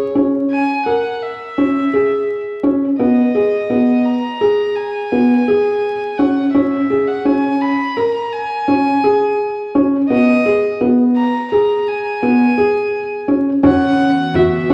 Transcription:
Already playing: C#5
0.15 C#4
0.51 G#5
0.86 A#4 F#5
1.22 E5
1.58 C#4
1.93 G#4
2.63 C#4
2.99 B3 D#5
3.35 G#4
3.70 B3
4.05 A#5
4.41 G#4
4.75 G#5
5.12 B3
5.48 G#4
6.18 C#4 F#5
6.53 C#4 E5
6.90 G#4
7.08 F#5
7.25 C#4 G#5
7.61 B5
7.97 A#4 A#5
8.33 G#5
8.68 C#4
9.04 G#4
9.75 C#4
10.09 B3 D#5
10.46 G#4
10.81 B3
11.16 A#5
11.52 G#4 A#5
11.89 G#5
12.23 B3
12.58 G#4
13.28 C#4
13.63 E3 B3 C#4 F#4 F#5, frame drum
13.99 frame drum
14.34 F#4 E5, frame drum
14.70 C#4 F#5, frame drum

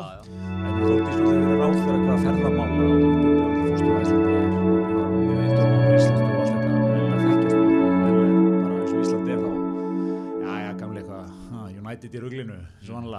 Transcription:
0.22 F#2 F#3 E4 A4
1.83 E2 E3 D4
3.44 F#2 F#3 E4
5.05 B2 A3 D4 C#5
6.66 F#3 C#4 E4 A4

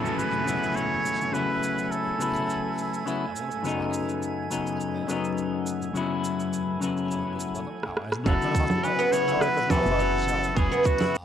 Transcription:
Already playing: C#3 F#3 A3 B3 E4 A4 G#5, downlifter
0.05 cabasa
0.18 B4, cabasa
0.45 C#3 F#3 B3 E4, cabasa
0.63 cabasa
0.75 C#5, cabasa
1.06 cabasa
1.21 cabasa
1.31 C#3 F#3 B3 B4, cabasa
1.35 E4
1.63 cabasa
1.78 cabasa
1.91 A4, cabasa
2.18 C#3 F#3 B3 E4, cabasa
2.36 cabasa
2.50 cabasa
2.78 cabasa
2.94 cabasa
3.06 C#3 F#3 B3 E4, cabasa
3.36 cabasa
3.51 cabasa
3.63 F#2 C#3 F#3 B3, cabasa
3.67 D#4
3.94 cabasa
4.09 cabasa
4.23 cabasa
4.50 F#2 C#3 F#3 B3 D#4, cabasa
4.67 cabasa
4.81 cabasa
5.07 F#2 C#3 F#3 B3 D#4, cabasa
5.24 cabasa
5.38 cabasa
5.67 cabasa
5.82 cabasa
5.93 F#2 C#3 F#3 B3, cabasa
5.97 E4
6.24 cabasa
6.40 cabasa
6.53 cabasa
6.80 F#2 C#3 F#3 B3 E4, cabasa
6.97 cabasa
7.11 cabasa
7.40 cabasa
7.55 cabasa
7.83 cross-stick
7.97 cross-stick
8.12 cross-stick
8.24 F#1 C#3 F#3 B3 A4, kick, cabasa
8.28 E4
8.42 cabasa
8.55 kick, cabasa
8.70 low conga, cabasa
8.83 C#4 B4, cabasa
8.99 B3, cabasa
9.12 C#3 F#3 B3 E4 F#4 C#5, cabasa
9.28 E4, cabasa
9.41 B4, cross-stick, cabasa
9.57 cabasa
9.69 C#3 E3 F#3 B3 E4 A4, kick, low conga, cabasa
9.86 F#1, cabasa
9.99 F#3, cabasa
10.28 cabasa
10.44 cabasa
10.55 F#1 C#3 F#3 B3 C#4 G#4, kick, cabasa
10.59 E4
10.72 B3, cabasa
10.85 F#4, kick, cabasa
11.00 E4, low conga, cabasa

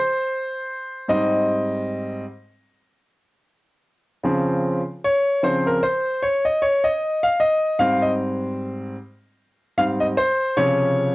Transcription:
Already playing: C5
1.08 G#2 G3 C4 D#5
4.23 C#3 F3 C4
5.04 C#5
5.43 C#3 F3 C4 C5
5.67 A#4
5.83 C5
6.23 C#5
6.45 D#5
6.62 C#5
6.84 D#5
7.23 F5
7.40 D#5
7.79 G#2 G3 C4 F5
8.02 D#5
9.77 G#2 G3 C4 F5
10.00 D#5
10.17 C5
10.57 C3 C#3 F3 C#5

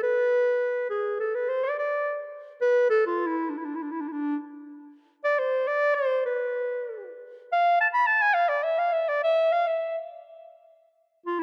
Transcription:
0.03 B4
0.90 G#4
1.20 A4
1.35 B4
1.49 C5
1.64 D5
1.79 D5
2.61 B4
2.90 A4
3.07 F4
3.27 E4
3.50 D4
3.58 E4
3.65 D4
3.76 E4
3.82 D4
3.92 E4
4.01 D4
4.08 D4 E4
5.24 D5
5.39 C5
5.68 D5
5.95 C5
6.26 B4
7.53 F5
7.81 A5
7.94 B5
8.06 A5
8.22 G#5
8.34 F5
8.49 D5
8.63 E5
8.79 F5
8.93 E5
9.09 D5
9.24 E5
9.52 F5
9.67 E5
11.26 F4
11.39 E4

